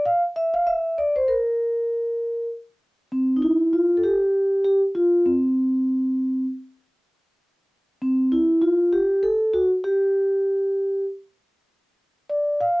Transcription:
0.05 F5
0.36 E5
0.54 F5
0.67 E5
0.98 D5
1.16 C5
1.28 A#4
3.12 C4
3.37 D#4
3.42 E4
3.73 F4
3.97 A4
4.03 G4
4.64 G4
4.95 F4
5.26 C4
8.02 C4
8.32 E4
8.62 F4
8.93 G4
9.23 A4
9.54 F#4
9.84 G4
12.30 D5
12.61 F5

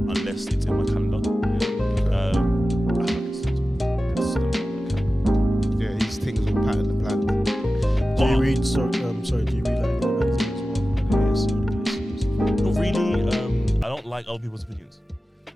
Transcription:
Already playing: G#3 A#3 C4 D#4 G4
0.15 snare, closed hi-hat
0.51 G1, kick, closed hi-hat
0.67 G#3 A#3 C4 D#4 G4
0.87 G#1, closed hi-hat
1.22 G#3 A#3 C4 D#4 G#4, closed hi-hat
1.42 G1 A#3 G4, cross-stick
1.60 A#4, snare, closed hi-hat
1.79 A#1 D#4 C5
1.97 G#1, kick, closed hi-hat
2.15 kick
2.32 A#1 F3 A#3 C4 C#4, kick, closed hi-hat
2.36 G4
2.70 closed hi-hat
2.86 F3 A#3 C4 C#4 F4, cross-stick
2.97 G4
3.07 snare, closed hi-hat
3.43 C2, closed hi-hat
3.80 A#1 G4 D#5, closed hi-hat
3.98 F4 C#5
4.15 F3 A#3 C4 C#4 D#4 C5, closed hi-hat
4.19 G4
4.35 C2 C#4 A#4, cross-stick
4.53 snare, closed hi-hat
4.90 G1, closed hi-hat
5.08 kick
5.25 G#1 G#3 A#3 C4 D#4 G4, kick, closed hi-hat
5.63 closed hi-hat
6.00 snare, closed hi-hat
6.36 G1, kick, closed hi-hat
6.53 G#3 A#3 C4 D#4 G4
6.73 G#1, closed hi-hat
7.07 G#3 A#3 C4 D#4 G4, closed hi-hat
7.28 G1 A#3 G4, cross-stick
7.46 C4 G#4, snare, closed hi-hat
7.64 A#1 A#4
7.82 G#1 D#4 C5, kick, closed hi-hat
8.01 G4 D#5, kick
8.17 A#1 F3 A#3 C4 C#4 G4, kick, closed hi-hat
8.56 closed hi-hat
8.72 F3 A#3 C4 C#4 F#4, cross-stick
8.82 G4
8.93 snare, closed hi-hat
9.29 C2, closed hi-hat
9.65 A#1 G4 D#5, closed hi-hat
9.84 F4 C#5
10.00 F3 A#3 C4 C#4 D#4 A#4 C5, closed hi-hat
10.20 C2 C#4 A#4, cross-stick
10.38 snare, closed hi-hat
10.75 G1, closed hi-hat
10.93 kick
11.10 G#1 G#3 A#3 C4 D#4 G4, kick, closed hi-hat
11.49 closed hi-hat
11.68 cross-stick
11.85 snare, closed hi-hat
12.21 G1, kick, closed hi-hat
12.38 G#3 A#3 C4 D#4 G4 G#4
12.58 G#1 A#4, closed hi-hat
12.76 G4 D#5
12.93 G#3 A#3 C4 D#4 F4 C5, closed hi-hat
13.13 G1 A#4, cross-stick
13.31 snare, closed hi-hat
13.50 A#1
13.68 G#1, kick, closed hi-hat

